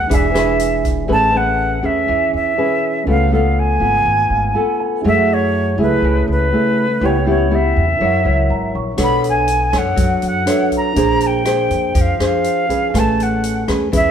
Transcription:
Already playing: F#4 A#4 B4 F#5 G#5
0.07 E1 E3 D4 E4 G#4 B4 D5, kick, closed hi-hat
0.14 E5 G#5
0.34 D4 G#4 B4, cross-stick, closed hi-hat
0.59 closed hi-hat
0.85 kick, closed hi-hat
1.06 A1 A3 C#4 G#4 B4
1.11 B4 G#5 A5
1.34 C#4 G#4 B4 F#5
1.83 E2 C#4 G#4 B4 E5
2.08 E2 E3
2.33 E2 E5
2.55 C#4 G#4 B4 G#5
3.03 C#2 C#3 A3 B3 C#4 F4 B4
3.08 A4 F5
3.32 B3 F4 A4 F5
3.59 G#5
3.80 G#1 B3 F4
4.05 G#1
4.30 G#1 F5
4.55 B3 F4 A4 G#5
4.80 G#5
5.02 F#2 F#3 A3 E4 G#4
5.06 E4 G#4 E5 F#5
5.33 C#5
5.78 C#2 A3 E4 G#4
5.82 B4
6.02 C#2 C#3
6.28 C#2
6.32 B4
6.52 A3 E4 G#4
7.00 C#2 C#3 B3 E4 G4 B4
7.04 C#5 G5
7.26 B3 E4 G4 C#5
7.51 B3 E4 G4
7.55 E5
7.76 E2
7.97 F#2 F#3 E4 A#4 C#5
8.01 A#4 C#5 F#5
8.25 C#2 E4 A#4 C#5 E5
8.38 F#5
8.50 G#1 A#5
8.75 A#1 C#6
8.96 B1 B3 D4 A4 B4 C#5, kick, cross-stick, closed hi-hat
9.01 A4 C#5 B5
9.24 closed hi-hat
9.29 G#5
9.48 closed hi-hat
9.73 F#2 D4 A4 C#5, kick, cross-stick, closed hi-hat
9.78 F#5
9.96 F#2 F#3, kick, closed hi-hat
10.22 F#2, closed hi-hat
10.28 F#5
10.45 D4 A4 B4 C#5 E5, cross-stick, closed hi-hat
10.72 kick, closed hi-hat
10.77 A#5
10.92 D4 A#4
10.96 A#1 A#3 D4 G#4 C5, kick, closed hi-hat
11.21 closed hi-hat
11.27 G5
11.45 D4 G#4 C5, cross-stick, closed hi-hat
11.70 F2, kick, closed hi-hat
11.95 F2 F3, kick, closed hi-hat
12.01 F5
12.20 F2 D4 G#4 C5, cross-stick, closed hi-hat
12.24 F5
12.44 closed hi-hat
12.69 C#4 G#4 B4, kick, closed hi-hat
12.90 C#4
12.94 A1 A3 B4 G#5, kick, cross-stick, closed hi-hat
12.99 A5
13.20 F#5, closed hi-hat
13.44 closed hi-hat
13.68 E2 C#4 G#4 B4, kick, cross-stick, closed hi-hat
13.92 E2 E3 C#4 G#4 B4 E5, kick, closed hi-hat

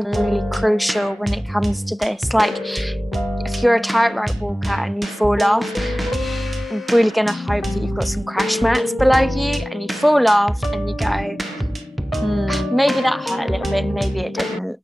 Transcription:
0.12 G1 G3 G4 A4 A#4 C5, kick, closed hi-hat
0.16 F5
0.54 closed hi-hat
0.89 finger snap, snare, closed hi-hat
1.26 A1, kick, closed hi-hat
1.49 G2
1.63 kick, closed hi-hat
2.02 muted fingered electric bass stroke, closed hi-hat
2.23 C2, kick
2.38 G3 G4 A4 A#4 C5 D5, finger snap, snare, closed hi-hat
2.76 G#1, closed hi-hat
3.12 G1 G3 G4 B4 D#5, kick, closed hi-hat
3.16 F5
3.54 closed hi-hat
3.89 finger snap, snare, closed hi-hat
4.27 A1, kick, closed hi-hat
4.49 G2
4.63 kick, snare, closed hi-hat
5.02 muted fingered electric bass stroke, snare, closed hi-hat
5.24 C2
5.38 A3 A4, closed hi-hat
5.62 snare
5.75 G#1 B3 B4, snare, closed hi-hat
5.99 snare
6.07 B4
6.12 G1 C4 C5, kick, closed hi-hat, crash
6.53 closed hi-hat
6.88 finger snap, snare, closed hi-hat
7.26 F3 A#3 C4, closed hi-hat
7.48 kick
7.63 A1 G3 G4, closed hi-hat
8.01 G1, kick, closed hi-hat
8.38 A3 A4, finger snap, muted fingered electric bass stroke, snare, closed hi-hat
8.61 A1
8.75 A#3 A#4, closed hi-hat
8.99 G#1
9.12 G1 F3 B3 D#4 B4, kick, closed hi-hat
9.53 closed hi-hat
9.89 finger snap, snare, closed hi-hat
10.27 closed hi-hat
10.48 kick
10.63 A1 D4 D5, kick, closed hi-hat
11.01 G1 F3 B3 D#4, kick, closed hi-hat
11.39 finger snap, muted fingered electric bass stroke, snare, closed hi-hat
11.60 A1, kick
11.75 closed hi-hat
11.98 C#2, kick
12.12 C2 D#3 A#3 D#4 D#5, kick, closed hi-hat
12.50 D4 D5, closed hi-hat
12.88 C4 C5, finger snap, snare, closed hi-hat
13.26 A#3 A#4, closed hi-hat
13.48 kick
13.63 D2 G3 G4, closed hi-hat
14.01 C2, kick, closed hi-hat
14.38 A3 A4, finger snap, muted fingered electric bass stroke, snare, closed hi-hat

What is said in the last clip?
really mm. crucial when it comes to this. Like if you're a tightrope walker and you fall off, really going to hope that you've got some crash mats below you and you fall off and you go, hmm. maybe that hurt a little bit, maybe it didn't.